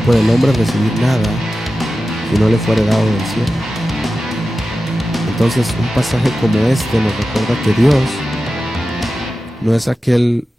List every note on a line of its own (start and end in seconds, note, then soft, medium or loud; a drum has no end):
0.00 0.12 A1 medium
0.00 0.12 A2 medium
0.00 0.12 E3 medium
0.00 9.00 A3 medium
0.00 9.00 E4 medium
0.00 9.00 B4 medium
0.00 9.00 C5 medium
0.12 0.26 A1 medium
0.12 0.26 A2 loud
0.12 0.26 E3 loud
0.12 kick loud
0.12 crash loud
0.27 0.40 A1 medium
0.27 0.40 A2 medium
0.27 0.41 E3 medium
0.41 0.54 A1 medium
0.41 0.54 A2 medium
0.41 0.55 E3 medium
0.41 ride medium
0.55 0.68 A1 medium
0.55 0.69 A2 medium
0.55 0.69 E3 medium
0.55 kick loud
0.68 0.82 A1 medium
0.68 0.83 A2 medium
0.68 0.83 E3 medium
0.68 snare loud
0.68 ride loud
0.83 0.96 A1 medium
0.83 0.97 A2 medium
0.83 0.97 E3 medium
0.96 1.10 B1 loud
0.96 1.10 B2 loud
0.96 1.11 F#3 loud
0.96 ride medium
1.11 1.24 A1 medium
1.11 1.24 A2 medium
1.11 1.25 E3 medium
1.24 1.38 A1 medium
1.24 1.38 A2 medium
1.24 1.38 E3 medium
1.24 kick loud
1.24 ride loud
1.38 1.64 A1 medium
1.38 1.66 A2 loud
1.38 1.66 E3 loud
1.38 1.66 A3 loud
1.52 ride medium
1.66 1.79 A1 medium
1.66 1.80 A2 medium
1.66 1.81 E3 medium
1.66 kick loud
1.80 1.93 D2 loud
1.80 1.94 D3 medium
1.80 1.94 A3 medium
1.80 snare loud
1.80 ride medium
1.94 2.07 A1 medium
1.94 2.07 A2 medium
1.94 2.06 E3 medium
2.08 2.21 E2 medium
2.08 2.21 E3 loud
2.08 2.21 B3 loud
2.08 ride medium
2.23 2.35 A1 medium
2.23 2.34 A2 medium
2.23 2.35 E3 medium
2.35 2.49 A1 medium
2.35 2.48 A2 medium
2.35 2.48 E3 medium
2.35 kick loud
2.35 ride loud
2.49 2.63 A1 medium
2.49 2.62 A2 medium
2.49 2.62 E3 medium
2.63 2.77 A1 loud
2.63 2.76 A2 loud
2.63 2.77 E3 loud
2.63 ride medium
2.77 2.91 A1 medium
2.77 2.91 A2 medium
2.77 2.91 E3 medium
2.77 kick medium
2.91 3.05 A1 medium
2.91 3.04 A2 medium
2.91 3.05 E3 medium
2.91 snare loud
2.91 ride loud
3.06 3.19 A1 medium
3.06 3.19 A2 medium
3.06 3.20 E3 medium
3.19 3.33 G1 loud
3.19 3.32 G2 medium
3.19 3.33 D3 loud
3.19 ride medium
3.34 3.60 A1 medium
3.34 3.56 A2 medium
3.34 3.56 E3 medium
3.47 kick loud
3.47 ride loud
3.62 3.74 B1 loud
3.62 3.74 B2 medium
3.62 3.75 F#3 loud
3.75 3.88 A1 medium
3.75 3.89 A2 medium
3.75 3.89 E3 medium
3.75 ride medium
3.89 4.02 D2 loud
3.89 4.02 D3 medium
3.89 4.03 A3 loud
3.89 kick medium
4.03 4.16 A1 medium
4.03 4.16 A2 medium
4.03 4.16 E3 medium
4.03 snare loud
4.03 ride loud
4.17 4.29 E2 medium
4.17 4.30 E3 medium
4.17 4.30 B3 loud
4.30 4.43 A1 medium
4.30 4.43 A2 medium
4.30 4.43 E3 medium
4.30 ride medium
4.43 4.57 A1 medium
4.43 4.56 A2 medium
4.43 4.57 E3 medium
4.58 4.71 A1 loud
4.58 4.70 A2 medium
4.58 4.70 E3 loud
4.58 kick loud
4.58 ride loud
4.71 4.85 A1 medium
4.71 4.85 A2 medium
4.71 4.85 E3 medium
4.86 4.99 A1 medium
4.86 4.98 A2 medium
4.86 4.98 E3 medium
4.86 ride medium
4.99 5.13 A1 medium
4.99 5.11 A2 medium
4.99 5.12 E3 medium
4.99 kick medium
5.13 5.27 A1 medium
5.13 5.26 A2 medium
5.13 5.26 E3 medium
5.13 snare loud
5.13 ride loud
5.27 5.41 A1 medium
5.27 5.40 A2 medium
5.27 5.41 E3 medium
5.40 5.55 B1 loud
5.40 5.54 B2 medium
5.40 5.54 F#3 loud
5.40 ride medium
5.54 5.69 A1 medium
5.54 5.68 A2 medium
5.54 5.68 E3 medium
5.69 5.82 A1 medium
5.69 5.81 A2 medium
5.69 5.82 E3 medium
5.69 kick loud
5.69 ride loud
5.82 6.09 A1 medium
5.82 6.10 A2 loud
5.82 6.10 E3 loud
5.82 6.10 A3 loud
5.98 ride medium
6.11 6.24 A1 medium
6.11 6.24 A2 medium
6.11 6.25 E3 medium
6.11 kick medium
6.24 6.37 D2 loud
6.24 6.38 D3 medium
6.24 6.38 A3 medium
6.24 snare loud
6.24 ride medium
6.38 6.51 A1 medium
6.38 6.52 A2 medium
6.38 6.51 E3 medium
6.52 6.65 E2 loud
6.52 6.66 E3 loud
6.52 6.66 B3 loud
6.52 ride medium
6.66 6.79 A1 medium
6.66 6.80 A2 medium
6.66 6.81 E3 medium
6.80 6.94 C2 loud
6.80 6.94 C3 loud
6.80 6.94 G3 loud
6.80 kick loud
6.80 ride medium
6.94 7.07 E2 medium
6.94 7.08 E3 loud
6.94 7.08 B3 loud
7.08 7.34 C2 loud
7.08 7.35 C3 medium
7.08 7.36 G3 loud
7.08 7.36 C4 loud
7.08 ride medium
7.22 kick loud
7.36 7.49 A1 loud
7.36 7.49 A2 loud
7.36 7.50 E3 loud
7.36 snare loud
7.36 ride loud
7.50 7.62 D2 loud
7.50 7.63 D3 medium
7.50 7.64 A3 medium
7.63 7.89 A1 loud
7.63 7.91 A2 loud
7.63 7.91 E3 loud
7.63 7.92 A3 loud
7.63 ride medium
7.91 8.17 G2 loud
7.91 8.19 G3 medium
7.91 8.19 D4 loud
7.91 8.19 G4 loud
7.91 kick loud
7.91 snare medium
8.06 snare medium
8.19 8.45 D2 medium
8.19 8.47 D3 loud
8.19 8.47 A3 loud
8.19 8.47 D4 loud
8.33 high tom medium
8.46 8.73 E2 medium
8.46 8.74 E3 medium
8.46 8.75 B3 medium
8.46 8.75 E4 loud
8.46 mid tom medium
8.75 9.01 F2 medium
8.75 9.02 F3 medium
8.75 9.03 C4 loud
8.75 9.03 F4 loud
8.75 floor tom loud
8.89 floor tom medium
9.02 9.29 A1 loud
9.02 9.25 A2 loud
9.02 9.25 E3 loud
9.02 9.26 A3 loud
9.02 9.29 A3 medium
9.02 9.26 C4 loud
9.02 9.29 E4 medium
9.02 9.26 E4 loud
9.02 9.26 A4 loud
9.02 9.29 B4 medium
9.02 9.29 C5 medium
9.02 kick loud
9.02 snare loud
9.02 ride bell medium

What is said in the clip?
puede el hombre recibir nada si no le fuere dado del cielo. Entonces, un pasaje como este nos recuerda que Dios no es aquel